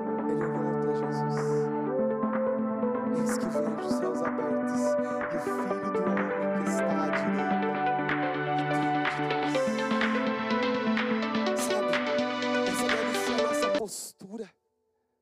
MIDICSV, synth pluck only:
0, 0, Header, 1, 2, 480
1, 0, Start_track
1, 0, Tempo, 480000
1, 1865, Time_signature, 4, 2, 24, 8
1, 13786, End_track
2, 0, Start_track
2, 0, Title_t, "Synth pluck"
2, 0, Program_c, 0, 84
2, 1864, Note_on_c, 0, 67, 94
2, 1944, Note_off_c, 0, 67, 0
2, 1986, Note_on_c, 0, 57, 64
2, 2063, Note_off_c, 0, 57, 0
2, 2104, Note_on_c, 0, 69, 87
2, 2184, Note_off_c, 0, 69, 0
2, 2226, Note_on_c, 0, 57, 59
2, 2304, Note_off_c, 0, 57, 0
2, 2345, Note_on_c, 0, 57, 60
2, 2424, Note_off_c, 0, 57, 0
2, 2465, Note_on_c, 0, 71, 92
2, 2543, Note_off_c, 0, 71, 0
2, 2584, Note_on_c, 0, 57, 61
2, 2664, Note_off_c, 0, 57, 0
2, 2706, Note_on_c, 0, 57, 60
2, 2784, Note_off_c, 0, 57, 0
2, 2823, Note_on_c, 0, 57, 64
2, 2904, Note_off_c, 0, 57, 0
2, 2945, Note_on_c, 0, 72, 90
2, 3023, Note_off_c, 0, 72, 0
2, 3064, Note_on_c, 0, 57, 62
2, 3144, Note_off_c, 0, 57, 0
2, 3185, Note_on_c, 0, 57, 66
2, 3263, Note_off_c, 0, 57, 0
2, 3426, Note_on_c, 0, 57, 61
2, 3503, Note_off_c, 0, 57, 0
2, 3544, Note_on_c, 0, 69, 88
2, 3624, Note_off_c, 0, 69, 0
2, 3665, Note_on_c, 0, 57, 61
2, 3743, Note_off_c, 0, 57, 0
2, 3782, Note_on_c, 0, 66, 94
2, 3863, Note_off_c, 0, 66, 0
2, 3905, Note_on_c, 0, 59, 63
2, 3983, Note_off_c, 0, 59, 0
2, 4022, Note_on_c, 0, 66, 92
2, 4103, Note_off_c, 0, 66, 0
2, 4144, Note_on_c, 0, 59, 61
2, 4223, Note_off_c, 0, 59, 0
2, 4263, Note_on_c, 0, 59, 61
2, 4344, Note_off_c, 0, 59, 0
2, 4385, Note_on_c, 0, 69, 95
2, 4463, Note_off_c, 0, 69, 0
2, 4504, Note_on_c, 0, 59, 60
2, 4584, Note_off_c, 0, 59, 0
2, 4625, Note_on_c, 0, 59, 61
2, 4703, Note_off_c, 0, 59, 0
2, 4743, Note_on_c, 0, 59, 62
2, 4824, Note_off_c, 0, 59, 0
2, 4864, Note_on_c, 0, 71, 92
2, 4943, Note_off_c, 0, 71, 0
2, 4983, Note_on_c, 0, 59, 59
2, 5064, Note_off_c, 0, 59, 0
2, 5106, Note_on_c, 0, 59, 66
2, 5184, Note_off_c, 0, 59, 0
2, 5347, Note_on_c, 0, 59, 60
2, 5424, Note_off_c, 0, 59, 0
2, 5464, Note_on_c, 0, 67, 86
2, 5544, Note_off_c, 0, 67, 0
2, 5587, Note_on_c, 0, 59, 57
2, 5664, Note_off_c, 0, 59, 0
2, 5703, Note_on_c, 0, 67, 88
2, 5784, Note_off_c, 0, 67, 0
2, 5827, Note_on_c, 0, 55, 61
2, 5904, Note_off_c, 0, 55, 0
2, 5945, Note_on_c, 0, 69, 91
2, 6025, Note_off_c, 0, 69, 0
2, 6067, Note_on_c, 0, 55, 61
2, 6144, Note_off_c, 0, 55, 0
2, 6185, Note_on_c, 0, 55, 62
2, 6265, Note_off_c, 0, 55, 0
2, 6307, Note_on_c, 0, 71, 93
2, 6384, Note_off_c, 0, 71, 0
2, 6424, Note_on_c, 0, 55, 64
2, 6504, Note_off_c, 0, 55, 0
2, 6546, Note_on_c, 0, 55, 63
2, 6624, Note_off_c, 0, 55, 0
2, 6664, Note_on_c, 0, 55, 64
2, 6744, Note_off_c, 0, 55, 0
2, 6786, Note_on_c, 0, 72, 97
2, 6864, Note_off_c, 0, 72, 0
2, 6904, Note_on_c, 0, 55, 63
2, 6984, Note_off_c, 0, 55, 0
2, 7027, Note_on_c, 0, 55, 65
2, 7104, Note_off_c, 0, 55, 0
2, 7267, Note_on_c, 0, 55, 60
2, 7344, Note_off_c, 0, 55, 0
2, 7384, Note_on_c, 0, 69, 83
2, 7464, Note_off_c, 0, 69, 0
2, 7506, Note_on_c, 0, 55, 60
2, 7584, Note_off_c, 0, 55, 0
2, 7624, Note_on_c, 0, 69, 91
2, 7704, Note_off_c, 0, 69, 0
2, 7745, Note_on_c, 0, 62, 62
2, 7823, Note_off_c, 0, 62, 0
2, 7864, Note_on_c, 0, 71, 87
2, 7944, Note_off_c, 0, 71, 0
2, 7986, Note_on_c, 0, 62, 61
2, 8064, Note_off_c, 0, 62, 0
2, 8105, Note_on_c, 0, 62, 61
2, 8185, Note_off_c, 0, 62, 0
2, 8227, Note_on_c, 0, 72, 87
2, 8304, Note_off_c, 0, 72, 0
2, 8346, Note_on_c, 0, 62, 59
2, 8425, Note_off_c, 0, 62, 0
2, 8467, Note_on_c, 0, 62, 62
2, 8544, Note_off_c, 0, 62, 0
2, 8585, Note_on_c, 0, 62, 62
2, 8665, Note_off_c, 0, 62, 0
2, 8707, Note_on_c, 0, 74, 88
2, 8784, Note_off_c, 0, 74, 0
2, 8825, Note_on_c, 0, 62, 62
2, 8905, Note_off_c, 0, 62, 0
2, 8948, Note_on_c, 0, 62, 67
2, 9024, Note_off_c, 0, 62, 0
2, 9187, Note_on_c, 0, 62, 60
2, 9264, Note_off_c, 0, 62, 0
2, 9305, Note_on_c, 0, 69, 90
2, 9385, Note_off_c, 0, 69, 0
2, 9428, Note_on_c, 0, 62, 59
2, 9504, Note_off_c, 0, 62, 0
2, 9546, Note_on_c, 0, 67, 92
2, 9625, Note_off_c, 0, 67, 0
2, 9668, Note_on_c, 0, 57, 64
2, 9745, Note_off_c, 0, 57, 0
2, 9784, Note_on_c, 0, 69, 87
2, 9864, Note_off_c, 0, 69, 0
2, 9907, Note_on_c, 0, 57, 61
2, 9984, Note_off_c, 0, 57, 0
2, 10026, Note_on_c, 0, 57, 64
2, 10106, Note_off_c, 0, 57, 0
2, 10149, Note_on_c, 0, 71, 89
2, 10225, Note_off_c, 0, 71, 0
2, 10266, Note_on_c, 0, 57, 64
2, 10345, Note_off_c, 0, 57, 0
2, 10388, Note_on_c, 0, 57, 60
2, 10465, Note_off_c, 0, 57, 0
2, 10505, Note_on_c, 0, 57, 64
2, 10585, Note_off_c, 0, 57, 0
2, 10626, Note_on_c, 0, 72, 95
2, 10704, Note_off_c, 0, 72, 0
2, 10745, Note_on_c, 0, 57, 62
2, 10825, Note_off_c, 0, 57, 0
2, 10867, Note_on_c, 0, 57, 66
2, 10944, Note_off_c, 0, 57, 0
2, 11108, Note_on_c, 0, 57, 62
2, 11184, Note_off_c, 0, 57, 0
2, 11225, Note_on_c, 0, 69, 86
2, 11305, Note_off_c, 0, 69, 0
2, 11346, Note_on_c, 0, 57, 61
2, 11424, Note_off_c, 0, 57, 0
2, 11464, Note_on_c, 0, 66, 89
2, 11544, Note_off_c, 0, 66, 0
2, 11586, Note_on_c, 0, 59, 65
2, 11664, Note_off_c, 0, 59, 0
2, 11703, Note_on_c, 0, 66, 93
2, 11784, Note_off_c, 0, 66, 0
2, 11825, Note_on_c, 0, 59, 62
2, 11903, Note_off_c, 0, 59, 0
2, 11944, Note_on_c, 0, 59, 60
2, 12024, Note_off_c, 0, 59, 0
2, 12065, Note_on_c, 0, 69, 88
2, 12143, Note_off_c, 0, 69, 0
2, 12183, Note_on_c, 0, 59, 60
2, 12264, Note_off_c, 0, 59, 0
2, 12304, Note_on_c, 0, 59, 60
2, 12383, Note_off_c, 0, 59, 0
2, 12423, Note_on_c, 0, 59, 60
2, 12504, Note_off_c, 0, 59, 0
2, 12546, Note_on_c, 0, 71, 96
2, 12624, Note_off_c, 0, 71, 0
2, 12664, Note_on_c, 0, 59, 65
2, 12744, Note_off_c, 0, 59, 0
2, 12786, Note_on_c, 0, 59, 69
2, 12864, Note_off_c, 0, 59, 0
2, 13026, Note_on_c, 0, 59, 59
2, 13104, Note_off_c, 0, 59, 0
2, 13143, Note_on_c, 0, 67, 85
2, 13224, Note_off_c, 0, 67, 0
2, 13266, Note_on_c, 0, 59, 59
2, 13343, Note_off_c, 0, 59, 0
2, 13383, Note_on_c, 0, 69, 88
2, 13464, Note_off_c, 0, 69, 0
2, 13505, Note_on_c, 0, 62, 61
2, 13583, Note_off_c, 0, 62, 0
2, 13624, Note_on_c, 0, 71, 89
2, 13704, Note_off_c, 0, 71, 0
2, 13745, Note_on_c, 0, 62, 62
2, 13786, Note_off_c, 0, 62, 0
2, 13786, End_track
0, 0, End_of_file